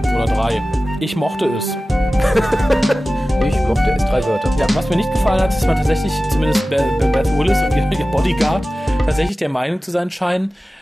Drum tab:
HH |x-----------x---x---x---x-----------x-----------------------------------------------------------|x-----------x-----------x---x---x---x-----------x-----------x-----------x-----------o-----------|x-----------x-----------x-----------x--x--x--x--x-----------x-----------x-----------x-----------|x-----------x-----------x---x---x---x-----------x-----------x-----------x-----------o-----------|
SD |------------------------------------------------------------------------------------------------|------------------------------------------------o-----------------------------r-----------------|------------------------------------------------o-----------------------------r-----------------|------------------------------------------------o-----------------------------r-----------------|
BD |o-----------o-----------------------o-----------------------------------------------------------|o-----------o-----------------------o-----------------------------------o-----------o-----------|o-----------o-----------------------o-----------------------------------o-----------o-----------|o-----------o-----------------------o-----------------------------------o-----------o-----------|

HH |x-----------x-----------x-----------o-----------x-----------x-----------x-----------o-----------|
SD |------------------------------------------------o-----------------------------r-----------------|
BD |o-----------o-----------------------o-----------------------------------o-----o-----o-----------|